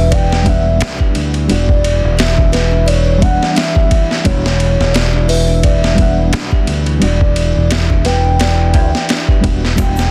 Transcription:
Already playing: fingered electric bass E1, ambient pad E3 E4, soft synth lead E5
0.11 music box D5, soft synth lead G5, kick, ride
0.30 music box D4, snare
0.43 reed electric piano G3 B3, music box E5, kick, ride
0.48 reed electric piano D4 F#5, soft synth lead E5
0.80 fingered electric bass B1, music box D4, snare, ride
0.99 music box G4, kick
1.15 fingered electric bass D2, ride
1.34 ride
1.48 fingered electric bass E1, reed electric piano G3 B3 D4 F#4, music box D4, soft synth lead D5, ride
1.69 kick
1.84 ride
2.04 fingered electric bass E1
2.17 music box G4, soft synth lead E5, snare, ride
2.37 music box D4, kick
2.52 music box B4, snare, ride
2.71 music box D4
2.86 soft synth lead C#5, music box D5, ride
3.06 music box D4
3.18 reed electric piano G3 B3, music box E5, soft synth lead F#5
3.22 reed electric piano D4 F#5, kick, ride
3.43 snare
3.55 music box D4, soft synth lead E5, snare, ride
3.75 music box G4, kick
3.91 kick, ride
4.11 snare
4.24 fingered electric bass E1, reed electric piano G3 B3 D4 F#4, music box D4, soft synth lead C#5, kick, ride
4.46 snare
4.60 ride
4.80 fingered electric bass E1, snare
4.94 music box G4, soft synth lead D5, snare, ride
5.13 music box D4
5.29 music box B4, soft synth lead E5, open hi-hat
5.48 music box D4
5.63 music box D5, kick, ride
5.83 music box D4, snare
5.95 reed electric piano G3 B3, kick, ride
5.99 reed electric piano D4 F#5, music box E5
6.33 fingered electric bass B1, music box D4, snare, ride
6.52 music box G4, kick
6.67 fingered electric bass D2, ride
6.86 ride
6.99 fingered electric bass E1, reed electric piano G3 B3 D4 F#4, music box D4, soft synth lead D5, ride
7.21 kick
7.36 ride
7.56 fingered electric bass E1
7.71 music box G4, soft synth lead E5, snare, ride
7.90 music box D4, kick
8.05 music box B4, soft synth lead G5, snare, ride
8.25 music box D4
8.40 music box D5, snare, ride
8.59 music box D4
8.74 fingered electric bass D2, music box E5, kick, ride
8.95 snare
9.09 music box D4, snare, ride
9.28 music box G4, kick
9.41 fingered electric bass E1, reed electric piano G3 B3 D4, kick, ride
9.45 reed electric piano F#4
9.65 snare
9.76 fingered electric bass E1, reed electric piano G3 B3 D4 F#4, music box D4, soft synth lead G5, kick, ride, shaker
9.96 snare, shaker

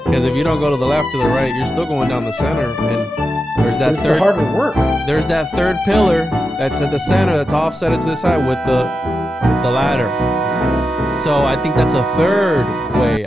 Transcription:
0.05 double bass E2, grand piano E2 E3 G3 B3 G4, violin section B4
0.44 double bass B1, grand piano B1 B2 E3 G3 B3 G4
0.83 double bass E2, grand piano E2 E3 G3 B3 G4, violin section B5
1.21 double bass A1, grand piano A1 A2 E3 A3 C#4 G4, violin section A5
1.61 double bass E1, grand piano E1 E2 E3 A3 C#4 G4, violin section F#5
2.00 double bass A1, grand piano A1 A2 E3 A3 C#4 G4, violin section E5
2.22 violin section E5
2.39 double bass D2, grand piano D2 D3 F#3 A3 D4 A4, violin section D5
2.78 grand piano A1 A2 F#3 A3 D4 A4, double bass A1
3.17 grand piano D2 D3 F#3 A3 D4 A4, double bass D2, violin section A5
3.56 double bass A1, grand piano A1 A2 F#3 A3 D4 A4, bandoneon A3 D4 F#4, violin section F#5
3.97 double bass D2, grand piano D2 D3 F#3 A3 D4 A4, bandoneon A3 D4 F#4, violin section E5
4.36 double bass A1, grand piano A1 A2 F#3 A3 D4 A4, bandoneon A3 D4 F#4, violin section A5
4.74 double bass C2, grand piano C2 C3 E3 A3 C4 A4, bandoneon A3 C4 E4, violin section G5
5.14 double bass C2, grand piano C2 C3 E3 A3 C4 A4, bandoneon A3 C4 E4, violin section F#5
5.52 double bass C2, grand piano C2 C3 E3 A3 C4 A4, bandoneon A3 C4 E4, violin section G5
5.91 double bass D2, grand piano D2 D3 F#3 A3 D4 A4, bandoneon A3 D4 F#4, violin section F#5
6.30 double bass A1, grand piano A1 A2 F#3 A3 D4 A4, bandoneon A3 D4 F#4, violin section F#5
6.68 double bass D2, grand piano D2 D3 F#3 A3 D4 A4, bandoneon A3 D4 F#4
7.08 double bass G1, grand piano G1 G2 D3 G3 B3 G4, bandoneon B3 D4 G4
7.46 double bass D2, grand piano D2 D3 G3 B3 G4, bandoneon B3 D4 G4
7.67 bandoneon E5
7.85 double bass B1, grand piano B1 B2 D#3 A3 B3 F#4, bandoneon B3 D#4 A4 E5
8.07 bandoneon F#5
8.24 double bass E2, grand piano E2 E3 G3 B3 G4, bandoneon B4 E5 G5
8.64 double bass B1, grand piano B1 B2 E3 G3 B3 G4
9.03 double bass E2, grand piano E2 E3 G3 B3 G4
9.41 double bass B1, grand piano B1 B2 D#3 F#3 B3 F#4, bandoneon D#4 F#4 B4
9.81 double bass F#1, grand piano F#1 F#2 D#3 F#3 B3 F#4
10.19 grand piano B1 B2 D#3 F#3 B3 F#4, double bass B1
10.39 double bass A#1
10.45 grand piano A1
10.49 grand piano A#1
10.55 grand piano B1, double bass C2
10.60 grand piano C2 C3 E3 A3 C4 A4
10.98 double bass C2, grand piano C2 C3 E3 A3 C4 A4
11.36 double bass C2, grand piano C2 C3 E3 A3 C4 A4
11.75 double bass B1, grand piano B1 B2 D#3 F#3 B3 F#4
12.14 double bass F#1, grand piano F#1 F#2 D#3 F#3 B3 F#4
12.54 double bass B1, grand piano B1 B2 D#3 F#3 B3 F#4
12.73 double bass C2
12.79 grand piano B1
12.84 grand piano C2
12.89 grand piano C#2, double bass D2, bandoneon A3 D4 F#4
12.94 grand piano D2 D3 F#3 A3 F#4, bandoneon D5 F#5 A5
13.13 bandoneon G#5

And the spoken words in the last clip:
Because if you don't go to the left or the right, you're still going down the center, and there's that there's third the harder work. There's that third pillar that's at the mm-hmm. center that's offset to the side with the with the ladder. So I think that's a third way.